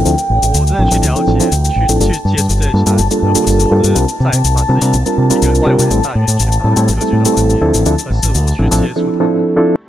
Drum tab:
SH |xx-xxx-xxx-xxx-x|xx-xxx-xxx-xxx-x|xx-xxx-xxx-xxx-x|xx-xxx-xxx-xxx-x|

SH |xx-xxx-x--------|